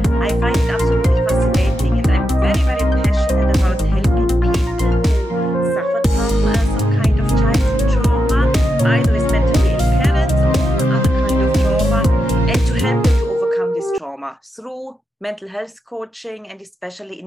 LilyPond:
<<
  \new Staff \with { instrumentName = "Soft synth lead" } { \time 4/4 \key bes \dorian \tempo 4 = 120 bes'8. bes'4~ bes'16 c''4. r8 | r8 ees''8 ees''4 ees''8 c''4 r8 | f'8. f'8. bes'4. c''8 des''8 | bes'4. r8 aes'4 c''8 des''16 bes'16~ |
bes'8. c''16 ees''8 des''8 des''8. c''16 ees''8 f''8~ | f''8 ees''8 ees''8 c''4. c''8 des''8 | c''8 bes'4 aes'8 bes'4. g'8 | }
  \new Staff \with { instrumentName = "Synth pluck" } { \time 4/4 \key bes \dorian des16 bes16 c'16 f'16 des''16 bes''16 c'''16 f'''16 c'''16 bes''16 des''16 f'16 c'16 bes16 des16 bes16 | ees16 g16 c'16 g'16 ees''16 g''16 c'''16 g'''16 c'''16 g''16 ees''16 g'16 c'16 g16 ees16 g16 | des16 bes16 c'16 f'16 des''16 bes''16 c'''16 f'''16 r2 | r1 |
r1 | r1 | r1 | }
  \new Staff \with { instrumentName = "Analog polysynth" } { \time 4/4 \key bes \dorian <bes des' f' bes'>8 r16 <bes des' f' bes'>16 r16 <f' bes'>16 <bes des' f' bes'>8 r8 <bes des' f' g'>8. r8. | <g c' ees' g'>8 r16 <g c' ees' f'>16 r16 <ees' g'>16 <g c' ees' bes'>8 r8 <g c' ees' g'>8. r8. | <f bes des' f'>8 r16 <f bes des' f'>16 r16 <des' ees'>16 <f bes des' f'>8 r8 <f bes des' f'>8. r8. | <aes c' ees' aes'>8 r16 <aes c' ees' aes'>4 r8. <aes c' ees' bes'>8. r8. |
<bes des' f' bes'>8. r8. <bes des' f' bes'>8 r16 <bes des' f' bes'>4 r8. | <c' ees' g' c''>8 r16 <c' ees' g' c''>4 r8. <c' ees' g' c''>8. r8. | <bes des' f' bes'>8. r8. <bes des' f' bes'>8 r2 | }
  \new Staff \with { instrumentName = "String machine" } { \time 4/4 \key bes \dorian r1 | r1 | r1 | <c aes bes ees'>1 |
<des des' f'>1 | <ees g c' g'>1 | <des bes f' c''>2 r2 | }
  \new Staff \with { instrumentName = "Analog synth bass" } { \clef bass \time 4/4 \key bes \dorian bes,,8 bes,,8 bes,,8 bes,,8 bes,,8 bes,,8 aes,,8 bes,,8 | c,8 c,8 c,8 c,8 c,8 c,8 bes,,8 aes,,8 | bes,,8 bes,,8 bes,,8 bes,,8 r2 | aes,,8 aes,,8 aes,,8 aes,8 aes,,8 aes,,8 aes,,8 aes,,8 |
bes,,8 bes,,8 bes,,8 bes,8 bes,,8 bes,,8 bes,,8 bes,,8 | c,8 c,8 c,8 c8 c,8 c,8 c,8 aes,,8 | bes,,8 bes,,8 bes,,8 bes,8 r2 | }
  \new DrumStaff \with { instrumentName = "Drums" } \drummode { \time 4/4 <hh bd>8 hh8 <hh bd sn>8 hh8 <hh bd>8 hh8 <hh bd sn>8 hh8 | <hh bd>8 hh8 <hh bd sn>8 hh8 <hh bd>8 hh8 <hh bd sn>8 hh8 | <hh bd>8 hh8 <hh bd sn>8 hh8 <bd sn>4 r4 | <cymc hh bd>8 hh8 <hh bd sn>8 hh8 <hh bd>8 hh8 <hh bd sn>8 hh8 |
<hh bd>8 hh8 <hh bd sn>8 hh8 <hh bd>8 hh8 <hh bd sn>8 hho8 | <hh bd>8 hh8 <hh bd sn>8 hh8 <hh bd>8 hh8 <hh bd sn>8 hho8 | <hh bd>8 hh8 <hh bd sn>8 hh8 <bd sn>4 r4 | }
>>